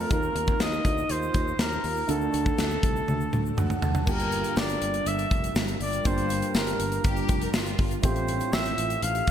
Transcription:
Already playing: grand piano A3 C4 F4 A4, ambient pad F4
0.00 flugelhorn A#4
0.09 fretless electric bass D#2, grand piano D#3 A#3 D#4 F4 A#4, ambient pad D#3 D#4 A#4, flugelhorn A#4, kick, closed hi-hat, shaker
0.23 shaker
0.35 fretless electric bass D#2, closed hi-hat
0.47 kick, shaker
0.60 fretless electric bass D#2, flugelhorn D#5, snare, closed hi-hat, shaker
0.73 shaker
0.85 fretless electric bass D2, kick, closed hi-hat, shaker
0.98 shaker
1.09 fretless electric bass D#2, flugelhorn C5, closed hi-hat, shaker
1.22 shaker
1.34 fretless electric bass D#2, kick, closed hi-hat, shaker
1.48 shaker
1.59 fretless electric bass D#2, flugelhorn A#4, snare, closed hi-hat, shaker
1.72 shaker
1.84 fretless electric bass D#2, open hi-hat
1.97 shaker
2.07 fretless electric bass D2, ambient pad D3 D4 F#4 A4, grand piano D3 A3 D4 F#4 A4, flugelhorn A4, closed hi-hat, shaker
2.21 shaker
2.33 fretless electric bass D2, closed hi-hat, shaker
2.46 kick, shaker
2.58 fretless electric bass D2, snare, closed hi-hat, shaker
2.71 shaker
2.83 fretless electric bass C2, kick, closed hi-hat, shaker
2.96 shaker
3.08 fretless electric bass D2, high tom, shaker
3.21 shaker
3.33 fretless electric bass D2, mid tom, shaker
3.46 shaker
3.57 fretless electric bass D2, grand piano F#5, mid tom, shaker
3.70 mid tom, shaker
3.82 fretless electric bass D2, grand piano A5, floor tom, shaker
3.95 floor tom, shaker
4.06 fretless electric bass G1, grand piano G2 A#3 D4 F4 G4, ambient pad G3 D4 F4 A#4, flugelhorn A#4, kick, crash, shaker
4.20 closed hi-hat, shaker
4.31 closed hi-hat, shaker
4.44 closed hi-hat, shaker
4.56 fretless electric bass G1, flugelhorn D5, snare, tambourine, shaker
4.69 closed hi-hat, shaker
4.82 fretless electric bass G1, closed hi-hat, shaker
4.94 closed hi-hat, shaker
5.06 fretless electric bass G1, flugelhorn E5, closed hi-hat, shaker
5.18 closed hi-hat, shaker
5.30 fretless electric bass F1, kick, closed hi-hat, shaker
5.44 closed hi-hat, shaker
5.55 fretless electric bass G1, snare, tambourine, shaker
5.68 closed hi-hat, shaker
5.80 fretless electric bass G1, flugelhorn D5, open hi-hat
5.93 closed hi-hat, shaker
6.04 fretless electric bass G1, grand piano G2 A#3 D4 F4 G4, flugelhorn C5, kick, closed hi-hat, shaker
6.18 closed hi-hat, shaker
6.29 closed hi-hat, shaker
6.42 closed hi-hat, shaker
6.54 fretless electric bass G1, flugelhorn A#4, snare, tambourine, shaker
6.67 closed hi-hat, shaker
6.80 fretless electric bass G1, closed hi-hat, shaker
6.92 closed hi-hat, shaker
7.04 fretless electric bass G1, violin section G4, kick, closed hi-hat, shaker
7.17 closed hi-hat, shaker
7.29 fretless electric bass F1, kick, closed hi-hat, shaker
7.41 violin section A#4, closed hi-hat, shaker
7.54 fretless electric bass G1, violin section F4, snare, tambourine, shaker
7.66 closed hi-hat, shaker
7.78 fretless electric bass G1, kick, open hi-hat
7.91 closed hi-hat, shaker
8.02 fretless electric bass A1, grand piano A2 A3 C4 F4 G4, ambient pad A3 G4, flugelhorn C5, kick, closed hi-hat, shaker
8.16 closed hi-hat, shaker
8.28 closed hi-hat, shaker
8.40 closed hi-hat, shaker
8.53 fretless electric bass A1, flugelhorn E5, snare, tambourine, shaker
8.65 closed hi-hat, shaker
8.78 fretless electric bass A1, closed hi-hat, shaker
8.90 closed hi-hat, shaker
9.02 fretless electric bass A1, flugelhorn F5, closed hi-hat, shaker
9.15 closed hi-hat, shaker
9.27 fretless electric bass G1, kick, closed hi-hat, shaker

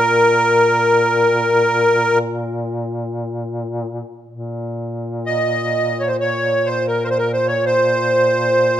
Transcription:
Already playing: duduk A#2, accordion A#4
4.31 duduk A#2
5.26 accordion D#5
6.00 accordion C#5
6.08 accordion C5
6.20 accordion C#5
6.66 accordion C5
6.87 accordion A#4
7.04 accordion A#4 C5
7.11 accordion C5
7.18 accordion A#4
7.33 accordion C5
7.48 accordion C#5
7.66 accordion C5

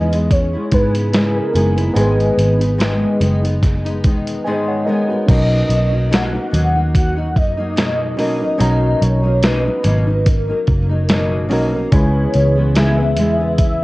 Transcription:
Already playing: picked electric bass E2, steel-string acoustic guitar C#3 G#3 B3 E4, reed electric piano B3 D#4 E4 G#4, soft synth lead D#5
0.11 steel-string acoustic guitar G#3 B3 E4, closed hi-hat
0.31 soft synth lead C#5, kick, closed hi-hat
0.53 steel-string acoustic guitar G#3 B3 E4
0.72 picked electric bass G#2, steel-string acoustic guitar C#3 G#3 B3 E4, soft synth lead B4, kick, closed hi-hat
0.95 closed hi-hat
1.13 steel-string acoustic guitar C#3 G#3 B3 E4, snare, closed hi-hat
1.38 soft synth lead A#4
1.54 picked electric bass F#1, steel-string acoustic guitar C#3 G#3 B3 E4, reed electric piano B3 D#4 E4 G#4, closed hi-hat
1.76 steel-string acoustic guitar G#3 B3 E4, closed hi-hat
1.94 picked electric bass G#1, steel-string acoustic guitar G#2 D#3 G#3 B3 D#4, reed electric piano B3 D#4 G#4 B4, closed hi-hat
1.99 soft synth lead B4
2.20 closed hi-hat
2.38 picked electric bass G#1, closed hi-hat
2.59 steel-string acoustic guitar G#3 B3 D#4, closed hi-hat
2.78 steel-string acoustic guitar G#2 D#3 G#3 B3 D#4, snare, closed hi-hat
3.20 picked electric bass F#1, steel-string acoustic guitar D#3 G#3 B3 D#4, closed hi-hat
3.43 steel-string acoustic guitar G#3 B3 D#4, closed hi-hat
3.63 kick, snare, closed hi-hat
3.85 steel-string acoustic guitar G#3 B3 D#4, closed hi-hat
4.04 picked electric bass E1, steel-string acoustic guitar D#3 G#3 B3 D#4, kick, closed hi-hat
4.27 closed hi-hat
4.44 steel-string acoustic guitar G#2 D#3 G#3 B3 D#4, reed electric piano D#5 G#5
4.68 reed electric piano C#5 F#5
4.85 steel-string acoustic guitar D#3 G#3 B3 D#4, reed electric piano A#4 D#5
5.08 steel-string acoustic guitar B3 D#4, reed electric piano F#4 B4
5.12 steel-string acoustic guitar G#3
5.26 picked electric bass B1, steel-string acoustic guitar B2 F#3 A#3 D#4, reed electric piano C#4 D#4 F#4 A#4, soft synth lead D#5, kick, closed hi-hat, crash
5.69 picked electric bass B1, closed hi-hat
5.91 steel-string acoustic guitar F#3 A#3 D#4
6.11 steel-string acoustic guitar B2 F#3 A#3 D#4, soft synth lead F#5, snare, closed hi-hat
6.33 steel-string acoustic guitar F#3 A#3 D#4
6.51 picked electric bass D#2, steel-string acoustic guitar B2 F#3 A#3 D#4, closed hi-hat
6.75 steel-string acoustic guitar F#3 A#3 D#4
6.95 soft synth lead F#5, kick, closed hi-hat
7.16 steel-string acoustic guitar F#3 A#3 D#4
7.36 picked electric bass F#2, soft synth lead D#5, kick, closed hi-hat
7.57 steel-string acoustic guitar F#3 A#3 D#4
7.76 steel-string acoustic guitar B2 F#3 A#3 D#4, snare, closed hi-hat
8.17 picked electric bass A#1, steel-string acoustic guitar B2 F#3 A#3 D#4, reed electric piano C#4 D#4 F#4 A#4, soft synth lead D#5, open hi-hat
8.40 steel-string acoustic guitar F#3 A#3 D#4
8.58 picked electric bass B1, steel-string acoustic guitar B2 F#3 A#3 D#4, reed electric piano C#4 D#4 F#4 A#5, closed hi-hat
9.02 picked electric bass B1, soft synth lead C#5, closed hi-hat
9.23 steel-string acoustic guitar F#3 A#3 D#4
9.42 steel-string acoustic guitar B2 F#3 A#3 D#4, soft synth lead B4, snare, closed hi-hat
9.65 steel-string acoustic guitar F#3 A#3 D#4
9.83 picked electric bass G#1, steel-string acoustic guitar B2 F#3 A#3 D#4, closed hi-hat
10.07 steel-string acoustic guitar F#3 A#3 D#4
10.26 soft synth lead A#4, kick, closed hi-hat
10.48 steel-string acoustic guitar F#3 A#3 D#4
10.67 picked electric bass F#1, kick, closed hi-hat
10.89 steel-string acoustic guitar F#3 A#3 D#4
11.09 steel-string acoustic guitar B2 F#3 A#3 D#4, snare, closed hi-hat
11.48 picked electric bass B1, steel-string acoustic guitar B2 F#3 A#3 D#4, reed electric piano C#4 D#4 F#4, open hi-hat
11.53 reed electric piano A#4
11.73 steel-string acoustic guitar F#3 A#3 D#4
11.92 picked electric bass C#2, steel-string acoustic guitar C#3 G#3 B3 E4, ambient pad C#3 E3 B3, reed electric piano C#4 E4 G#4 B4, soft synth lead C#5, kick, closed hi-hat
12.34 picked electric bass C#2, closed hi-hat
12.55 steel-string acoustic guitar G#3 B3 E4
12.74 steel-string acoustic guitar C#3 G#3 B3 E4, soft synth lead E5, snare, closed hi-hat
12.98 steel-string acoustic guitar G#3 B3 E4
13.17 picked electric bass E2, steel-string acoustic guitar C#3 G#3 B3 E4, closed hi-hat
13.40 steel-string acoustic guitar G#3 B3 E4
13.57 soft synth lead E5, kick, closed hi-hat

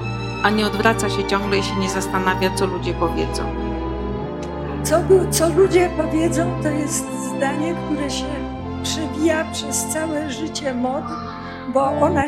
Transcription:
0.02 double bass section A#1, cello section A#2, viola section G3 D4, violin section G4 A#4 E6
0.51 violin section D6
1.41 viola section G3, violin section C6
1.89 violin section A#5
2.81 double bass section B1, cello section B2, viola section G#3 B3, violin section E4 G#4 G#5
3.28 viola section G#3
3.74 viola section G3
4.20 double bass section D2, cello section D3, viola section F3 B3, violin section D4
4.69 viola section G3
5.16 viola section G#3
5.63 double bass section C2, cello section C3, viola section A3 C4, violin section E4 C5 E5
6.11 violin section C5
7.08 double bass section C2, cello section C3, viola section G3, violin section E4 C5 A5
7.59 violin section G5
8.62 double bass section F1, cello section F2, viola section A3 C4, violin section F4 A4 F5
10.22 viola section A3
10.75 viola section A#3
11.28 viola section C4
11.78 double bass section F2, cello section D3, viola section A3, violin section D4

